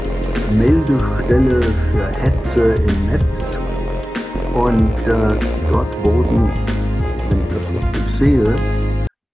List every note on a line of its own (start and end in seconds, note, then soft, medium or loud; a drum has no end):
0.00 9.07 D#3 medium
0.00 9.07 G#3 medium
0.00 4.74 C4 medium
0.00 0.65 D#4 medium
0.00 2.22 F4 medium
0.00 0.65 G4 medium
0.00 0.65 G#4 medium
0.00 0.65 C5 medium
0.05 0.53 F1 loud
0.05 closed hi-hat soft
0.24 closed hi-hat medium
0.36 snare loud
0.36 closed hi-hat medium
0.56 0.66 G#1 medium
0.68 2.23 D#4 loud
0.68 2.23 G4 medium
0.68 2.23 G#4 medium
0.68 2.23 C5 loud
0.68 kick loud
0.68 closed hi-hat soft
0.87 cross-stick soft
0.87 closed hi-hat medium
0.99 1.16 G#1 loud
0.99 closed hi-hat medium
1.19 1.47 F1 medium
1.31 1.58 G#4 medium
1.31 kick loud
1.50 1.92 D#1 loud
1.50 closed hi-hat medium
1.63 snare loud
1.63 closed hi-hat medium
1.94 2.42 F1 loud
1.94 2.07 G#4 medium
1.94 kick medium
2.14 2.21 G#4 medium
2.14 closed hi-hat medium
2.25 4.76 D#4 medium
2.25 2.47 D#4 medium
2.25 2.47 G4 medium
2.25 2.47 G#4 medium
2.25 2.47 D5 medium
2.25 kick loud
2.25 closed hi-hat medium
2.45 2.73 C2 medium
2.45 2.53 F4 medium
2.45 snare soft
2.57 2.70 F4 medium
2.57 closed hi-hat soft
2.77 3.20 D#1 loud
2.77 kick medium
2.77 closed hi-hat medium
2.89 snare loud
2.89 closed hi-hat medium
3.08 cross-stick soft
3.20 3.37 D1 loud
3.20 4.75 D#4 medium
3.20 4.76 G4 medium
3.20 4.75 G#4 medium
3.20 4.75 C5 medium
3.20 kick loud
3.20 closed hi-hat soft
3.40 4.00 F1 loud
3.40 3.48 C4 medium
3.40 cross-stick soft
3.40 closed hi-hat medium
3.52 3.64 C4 medium
3.52 closed hi-hat medium
4.03 cross-stick soft
4.03 closed hi-hat medium
4.16 snare loud
4.16 closed hi-hat medium
4.35 4.76 F1 loud
4.66 4.86 C4 medium
4.66 closed hi-hat medium
4.79 5.08 A#1 loud
4.79 9.07 A#3 medium
4.79 5.70 D#4 medium
4.79 5.70 F4 medium
4.79 9.07 F4 medium
4.79 5.70 G#4 medium
4.79 5.70 C5 medium
4.79 kick loud
4.79 closed hi-hat medium
4.98 snare soft
5.10 5.58 A#1 loud
5.10 closed hi-hat soft
5.30 closed hi-hat soft
5.42 snare loud
5.42 closed hi-hat medium
5.61 5.71 D#2 loud
5.73 7.28 D#4 loud
5.73 7.28 F4 medium
5.73 7.28 G#4 medium
5.73 7.28 C5 loud
5.73 kick loud
5.73 closed hi-hat soft
5.92 cross-stick soft
5.92 closed hi-hat soft
6.05 6.21 D#2 medium
6.05 closed hi-hat medium
6.24 6.53 A#1 medium
6.37 6.63 G#4 medium
6.37 kick loud
6.55 6.97 G#1 loud
6.55 closed hi-hat soft
6.68 snare loud
6.68 closed hi-hat medium
7.00 7.47 A#1 loud
7.00 7.12 G#4 medium
7.00 kick medium
7.19 7.27 G#4 medium
7.19 closed hi-hat soft
7.31 7.52 D#4 medium
7.31 7.52 F4 medium
7.31 7.52 G#4 medium
7.31 7.52 D5 medium
7.31 kick loud
7.31 closed hi-hat medium
7.50 7.79 F2 loud
7.50 snare soft
7.63 closed hi-hat soft
7.82 8.42 G#1 loud
7.82 7.90 F4 loud
7.82 kick medium
7.82 closed hi-hat medium
7.94 8.07 F4 medium
7.94 snare loud
7.94 closed hi-hat medium
8.14 cross-stick soft
8.26 9.07 D#4 medium
8.26 9.07 F4 medium
8.26 9.07 G#4 medium
8.26 9.07 C5 medium
8.26 kick loud
8.26 closed hi-hat soft
8.45 9.05 G#1 loud
8.45 8.89 G#4 medium
8.45 cross-stick soft
8.45 closed hi-hat soft
8.58 closed hi-hat medium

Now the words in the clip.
Meldestelle für Hetze im Netz. Und äh, dort wurden, wenn ich das richtig sehe,